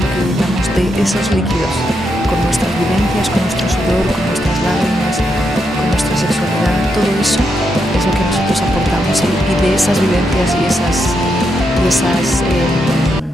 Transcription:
0.01 C2 C3 G3 C4, kick, open hi-hat
0.19 C2 C3 G3, open hi-hat
0.38 C2 C3 G3, snare, open hi-hat
0.56 A1 C3 G3 C4, kick, open hi-hat
0.75 C2 C3 G3, kick, open hi-hat
0.94 G2 C3 G3, open hi-hat
1.12 C2 C3 G3 C4, snare
1.32 F#2 C3 G3, floor tom
1.48 E1 E2 B2 E3 B5, kick, crash
1.67 E1 E2 B2 E3, open hi-hat
1.78 A5
1.87 E1 E2 B2 E3, snare, open hi-hat
2.05 E2 B2 E3 G5, open hi-hat
2.23 E1 E2 B2 E3, kick, open hi-hat
2.42 E1 E2 B2 E3, kick, open hi-hat
2.61 E1 E2 B2 E3 E5, snare, open hi-hat
2.73 F#5
2.80 E1 E2 B2 E3, open hi-hat
2.98 E1 E2 B2 E3 G5, kick, open hi-hat
3.17 E1 E2 B2 E3, open hi-hat
3.34 E1 E2 B2 E3 E5, snare, open hi-hat
3.53 B1 E2 B2 E3, open hi-hat
3.70 E1 E2 B2 E3 F#5, kick, open hi-hat
3.79 E5
3.89 E2 B2 E3, kick, open hi-hat
4.06 E1 E2 B2 E3 D5, open hi-hat
4.10 snare
4.26 D2 D3 A3 D4, open hi-hat
4.44 D2 D3 A3 D4 A5, kick, crash
4.62 D2 D3 A3 D4, open hi-hat
4.73 G5
4.81 D2 D3 A3 D4, snare, open hi-hat
5.00 D3 A3 D4 F#5, open hi-hat
5.18 D2 D3 A3 D4, kick, open hi-hat
5.36 D2 D3 A3 D4, kick, open hi-hat
5.55 D2 D3 A3 D4 E5, snare, open hi-hat
5.66 F#5
5.73 D2 D3 A3 D4 F#5, open hi-hat
5.92 D2 D3 A3 D4 A5, kick, open hi-hat
6.10 D2 D3 A3 D4 A5, open hi-hat
6.28 D2 D3 A3 D4 G5, snare, open hi-hat
6.47 A2 D3 A3 D4 G5, open hi-hat
6.59 F#5
6.65 D2 D3 A3 D4, kick, open hi-hat
6.84 D3 A3 D4, kick, open hi-hat
7.02 D2 D3 A3 D4, snare, open hi-hat
7.20 D2 D3 A3 D4, snare
7.37 G1 G2 D3 G3 B3, kick, crash
7.42 G3 D4 G4
7.56 E5, crash
7.75 G1 D5, snare, crash
7.93 G1 G2 D3 G3 A5, kick, crash
8.12 G2 D3 G3 B3 D4 G4, kick, crash
8.31 G5, crash
8.49 G1, snare, crash
8.67 E1, kick, crash
8.85 G1 G2 D3 G3 B3 D4 G4 G5, kick, crash
9.04 G1 E5, crash
9.22 G1, snare, crash
9.26 D5
9.40 G1 G2 D3 G3, kick, crash
9.57 G1 G2 D3 G3 B3 D4 G4, kick, crash
9.77 crash
9.95 G1, snare, crash
10.14 F#1, kick, crash
10.31 F1 F2 C3 F3 A3 C4 F4, kick, crash
10.48 F5, crash
10.69 F1, snare, crash
10.86 F1 F2 C3 F3 G5, kick, crash
11.02 F2 C3 A5, kick, crash
11.06 F3 A3 C4 F4
11.23 crash
11.40 F1, snare, crash
11.58 C2 C3 G3 C4 E5, kick, crash
11.63 C4 E4
11.76 C2, kick, crash
11.95 C2, crash
12.13 C2 C3 G3 C4, snare, crash
12.32 C2 C3 G3 C4 E4, kick, crash
12.50 C2, kick, crash
12.69 crash
12.86 C2, snare, crash
13.05 F#1, kick, crash

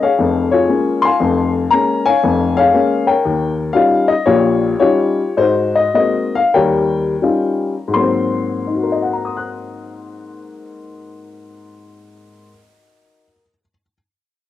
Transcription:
0.03 G#4 C#5 F5
0.18 F1 F2
0.51 F4 G#4 C#5
0.69 G#3 A#3 C#4
1.02 F5 G#5 C6
1.20 F1 F2
1.71 G#3 A#3 C#4 A#5
2.06 C#5 F5 G#5
2.23 F1 F2
2.57 G#4 C#5 F5
2.74 G#3 A#3 C#4
3.07 A#4 C#5 G5
3.25 D#2
3.73 G3 C#4 D#4 F4 F5
4.08 D#5
4.26 A#1 A#2 F4 G4 C#5
4.79 G3 C#4 D#4 F4 G4 C#5
5.37 G#2 D#4 F#4 C5
5.75 D#5
5.94 G#3 A#3 C4 F#4 D#5
6.35 F5
6.54 D#2 G3 A#4 C#5 G5
7.22 G3 C#4 D#4 F4
7.88 G#2 F#3
7.94 A#3 C6
8.00 C4
8.67 D#4
8.75 F#4
8.83 A#4
8.92 D#5
9.02 F#5
9.13 A#5
9.25 D#6
9.37 F#6

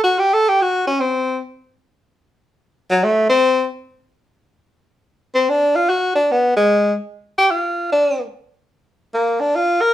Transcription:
0.04 F#4
0.19 G4
0.34 A4
0.49 G4
0.62 F#4
0.87 C#4
1.00 C4
2.91 F#3
3.04 A3
3.29 C4
5.35 C4
5.50 D4
5.76 F4
5.89 F#4
6.15 D4
6.32 B3
6.57 G#3
7.38 G4
7.51 F4
7.92 D4
9.14 A#3
9.40 D4
9.55 F4
9.81 A#4

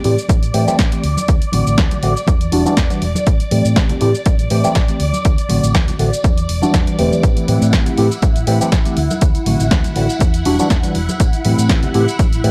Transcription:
Already playing: D5 D6
0.04 A2 E3 A3 C4 G4, open hi-hat
0.17 tambourine, shaker
0.29 A1, kick, closed hi-hat, tambourine, high conga, shaker
0.42 closed hi-hat, tambourine, shaker
0.54 A2 E3 A3 C4 G4, open hi-hat
0.67 E3 A3 C4 G4, muted fingered electric bass stroke, tambourine, high conga, shaker
0.79 A1, kick, snare, closed hi-hat, tambourine, shaker
0.92 E3 A3 C4 G4, closed hi-hat, tambourine, shaker
1.04 D2, open hi-hat
1.17 tambourine, high conga, shaker
1.28 D2, kick, closed hi-hat, shaker
1.41 closed hi-hat, tambourine, shaker
1.52 A1 D3 A3 C4 F#4, open hi-hat, high conga
1.67 A1, tambourine, shaker
1.78 kick, snare, closed hi-hat, shaker
1.91 closed hi-hat, tambourine, high conga, shaker
2.02 A1 D3 A3 C4 F#4, open hi-hat
2.16 tambourine, shaker
2.27 E2, kick, closed hi-hat, tambourine, high conga, shaker
2.41 closed hi-hat, tambourine, shaker
2.52 E1 E3 G3 D4 F#4, open hi-hat
2.65 E3 G3 D4 F#4, muted fingered electric bass stroke, tambourine, high conga, shaker
2.77 E2, kick, snare, closed hi-hat, shaker
2.90 E3 G3 D4 F#4, closed hi-hat, tambourine, shaker
3.02 E1, open hi-hat
3.15 tambourine, high conga, shaker
3.26 A1, kick, closed hi-hat, tambourine, shaker
3.40 closed hi-hat, tambourine, shaker
3.51 A2 E3 A3 C4 G4, open hi-hat, high conga
3.64 A2, tambourine, shaker
3.76 A1, kick, snare, closed hi-hat, shaker
3.89 closed hi-hat, tambourine, high conga, low conga, shaker
4.01 A2 E3 A3 C4 G4, open hi-hat
4.15 tambourine, shaker
4.26 A1, kick, closed hi-hat, tambourine, high conga, shaker
4.39 closed hi-hat, tambourine, shaker
4.50 A2 E3 A3 C4 G4, open hi-hat
4.64 E3 A3 C4 G4, muted fingered electric bass stroke, tambourine, high conga, shaker
4.75 A1, kick, snare, closed hi-hat, shaker
4.88 E3 A3 C4 G4, closed hi-hat, tambourine, shaker
5.00 D2, open hi-hat
5.13 tambourine, high conga, shaker
5.24 D2, kick, closed hi-hat, tambourine, shaker
5.38 closed hi-hat, tambourine, shaker
5.49 A1 D3 A3 C4 F#4, open hi-hat, high conga
5.63 A1, tambourine, shaker
5.75 kick, snare, closed hi-hat, shaker
5.88 closed hi-hat, tambourine, high conga, low conga, shaker
5.99 A1 D3 A3 C4 F#4, open hi-hat
6.13 tambourine, shaker
6.24 E2, kick, closed hi-hat, tambourine, high conga, shaker
6.38 closed hi-hat, tambourine, shaker
6.49 E1, open hi-hat
6.62 E3 G3 D4 F#4, tambourine, high conga, shaker
6.74 E2, kick, snare, closed hi-hat, tambourine, shaker
6.87 closed hi-hat, tambourine, shaker
6.98 E1 E3 A3 C4 G4, open hi-hat, low conga
7.12 tambourine, high conga, shaker
7.23 A1 E4 F#5, kick, closed hi-hat, tambourine, shaker
7.36 closed hi-hat, tambourine, shaker
7.48 A2 E3 A3 C4 G4, open hi-hat, high conga
7.62 A2, tambourine, shaker
7.73 A1, kick, snare, closed hi-hat, tambourine, shaker
7.86 closed hi-hat, tambourine, high conga, low conga, shaker
7.98 A2 E3 A3 C4 G4, open hi-hat
8.11 tambourine, shaker
8.22 A1, kick, closed hi-hat, tambourine, high conga, shaker
8.36 closed hi-hat, tambourine, shaker
8.47 A2 E3 A3 C4 G4, open hi-hat
8.60 E3 A3 C4 G4, muted fingered electric bass stroke, tambourine, high conga, shaker
8.72 A1, kick, snare, closed hi-hat, tambourine, shaker
8.85 E3 A3 C4 G4, closed hi-hat, tambourine, shaker
8.97 D2, open hi-hat
9.10 tambourine, high conga, shaker
9.21 D2, kick, closed hi-hat, tambourine, shaker
9.35 closed hi-hat, tambourine, shaker
9.46 A1 D3 A3 C4 F#4, open hi-hat, high conga
9.59 A1, tambourine, shaker
9.71 kick, snare, closed hi-hat, tambourine, shaker
9.84 closed hi-hat, tambourine, high conga, shaker
9.96 A1 D3 A3 C4 F#4, open hi-hat
10.09 tambourine, shaker
10.19 E2, kick, closed hi-hat, tambourine, high conga, shaker
10.34 closed hi-hat, tambourine, shaker
10.45 E1 E3 G3 D4 F#4, open hi-hat
10.59 E3 G3 D4 F#4, tambourine, high conga, shaker
10.70 E2, kick, snare, closed hi-hat, tambourine, shaker
10.83 E3 G3 D4 F#4, closed hi-hat, tambourine, shaker
10.95 E1, open hi-hat
11.09 tambourine, high conga, shaker
11.20 A1, kick, closed hi-hat, tambourine, shaker
11.33 closed hi-hat, tambourine, shaker
11.45 A2 E3 A3 C4 G4, open hi-hat, high conga
11.58 A2, tambourine, shaker
11.69 A1, kick, snare, closed hi-hat, shaker
11.83 closed hi-hat, tambourine, high conga, low conga, shaker
11.94 A2 E3 A3 C4 G4, open hi-hat
12.08 tambourine, shaker
12.19 A1, kick, closed hi-hat, tambourine, high conga, shaker
12.33 closed hi-hat, tambourine, shaker
12.44 A2 E3 A3 C4 G4, open hi-hat

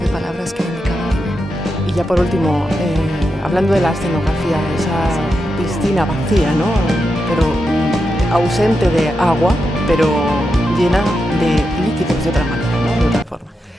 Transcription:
Already playing: G1 G2 A#3 D4 G4 A#4 D5
0.06 kick, closed hi-hat
0.20 muted overdriven electric guitar stroke, muted picked electric bass stroke
0.33 closed hi-hat
0.46 muted overdriven electric guitar stroke, muted picked electric bass stroke
0.59 D5, snare, closed hi-hat
0.73 snare
0.77 A3
0.85 A#1 A#2 C#5, kick, closed hi-hat
0.98 C5
1.11 G1 G2 A#4, kick, closed hi-hat
1.25 G1 G2 C5
1.37 G1 G2 A#4, closed hi-hat
1.50 G1 G2 G4
1.65 G4, snare, closed hi-hat
1.78 G1 G2
1.91 closed hi-hat
2.04 muted picked electric bass stroke, muted overdriven electric guitar stroke
2.16 G1 G2 A#3 D4 G4 A#4 D5, kick, closed hi-hat
2.31 G1 G2
2.42 G1 G2 D4, closed hi-hat
2.69 A#1 A#2, snare, closed hi-hat
2.83 G1 G2, snare
2.95 G1 G2 G3, kick, closed hi-hat
3.08 G1 G2
3.22 G1 G2, kick, closed hi-hat
3.48 G1 G2, closed hi-hat
3.61 G1 G2
3.74 C2 C3 G4, snare, closed hi-hat
3.88 G1 G2 F4
4.01 D2 D3 C4, closed hi-hat
4.14 G1 G2 F4
4.27 F1 F2 G4, kick, closed hi-hat
4.41 F4
4.52 G1 G2 C4, closed hi-hat
4.66 F1 F2 F4
4.78 G4, snare, closed hi-hat
4.91 F4
5.05 A#1 A#2 C4, kick, closed hi-hat
5.16 F4
5.30 F2 F3 A#4, kick, closed hi-hat
5.45 G1 G2
5.58 closed hi-hat
5.83 D2 D3, snare, closed hi-hat
5.97 G1 G2
6.10 C2 C3, closed hi-hat
6.23 G1 G2
6.36 A#1 A#2 F3 A#3 D4 F4 A#4 D5, kick, crash
6.62 A#1 A#3, closed hi-hat
6.76 kick, closed hi-hat
6.88 A#1 A#4 G5, snare, closed hi-hat
7.01 F5, closed hi-hat
7.15 A#1 A#2 F3 A#3 D5, closed hi-hat
7.28 C5
7.40 D#2 D#3 G3 A#3 D#4 G4 A#4, kick, closed hi-hat
7.54 kick, closed hi-hat
7.67 D#4 G4, closed hi-hat
7.80 closed hi-hat
7.92 A1 G3, snare, closed hi-hat
8.19 A#1 A#2 D3 F3 A#3 D4 F4 A#4, kick, snare, closed hi-hat
8.45 A#1 A#2, closed hi-hat
8.71 A#1 A#3, closed hi-hat
8.85 kick, closed hi-hat
8.96 A#1 A#2 F3 A#4, snare, closed hi-hat
9.01 A#3
9.23 A#1 A#3, closed hi-hat
9.37 closed hi-hat
9.49 G1 G2 D3 G3 A#3 D4 G4 A#4, kick, closed hi-hat
9.63 kick
9.75 D4 D5, closed hi-hat
9.89 C5, closed hi-hat
10.00 D2 G3 A#4, snare, closed hi-hat
10.15 D5, closed hi-hat
10.28 C2 D3 G3 A#3 C5, snare, closed hi-hat
10.32 G2
10.41 A#4
10.53 A#1 A#2 D3 F3 A#3 D4 F4 A#4 D5, kick, closed hi-hat
10.67 C5
10.79 A#1 A#3 A#4, closed hi-hat
10.92 D5, kick, closed hi-hat
11.03 A#1 A#4 C5, snare, closed hi-hat
11.16 A#4, closed hi-hat
11.30 A#1 F3 A#3 G4, closed hi-hat
11.35 A#2
11.57 D#2 D#3 G3 A#3 D#4 G4 A#4, kick, closed hi-hat
11.70 kick, closed hi-hat
11.83 D#4, closed hi-hat
11.97 closed hi-hat
12.09 C2 G3, snare, closed hi-hat
12.33 A#1 A#2 D3 F3 A#3 D4 F4 A#4 A#5, kick, snare, closed hi-hat
12.38 D4
12.47 G5
12.61 A#1 A#2 F5, closed hi-hat
12.73 D5
12.86 A#1 A#3 F5, closed hi-hat
12.99 D5, kick, closed hi-hat
13.12 A#1 A#2 F3 A#4 F5, snare, closed hi-hat
13.17 A#3

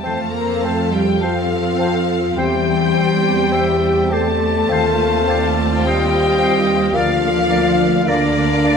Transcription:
Already playing: C4
0.00 C4 A5
0.05 F2 F3 A3 C4 A4 C5 F5 A5
0.32 A#3 A#4 A#5
0.63 A3 C4 A4 C5 A5
0.93 G3 G4 G5
1.21 F3 C4 F4 A4 C5 F5 A5
1.79 C4 C5 A5
2.35 E2 E3 G3 C4 G4 C5 G5
2.94 C4 C5 G5
3.52 C4 G4 C5 E5 G5
4.10 A3 C4 A4 C5 D5 G5 A5
4.69 D#2 D#3 C4 F4 C5 F5
5.27 C4 C5 D5 F5
5.83 G3 C4 F4 G4 F5 G5
5.87 C5 D#5
6.38 C4 C5 F5
6.42 C5
6.93 D2 D3 F3 A#3 D4 F4 D5 F5
7.49 A#3 D5 F5
8.06 D3 A#3 D4 F4 A#4 D5 F5
8.64 A3 A#3 D5 F5

